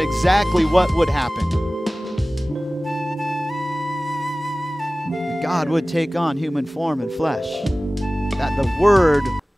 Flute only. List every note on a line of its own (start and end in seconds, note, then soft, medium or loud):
0.00 2.15 C6 loud
2.84 3.14 A5 medium
3.18 3.51 A5 medium
3.50 4.81 B5 loud
4.79 5.10 A5 medium
5.11 5.70 F5 medium
8.01 8.30 A5 medium
8.33 8.62 A5 medium
8.65 8.94 A5 medium
8.97 9.39 B5 medium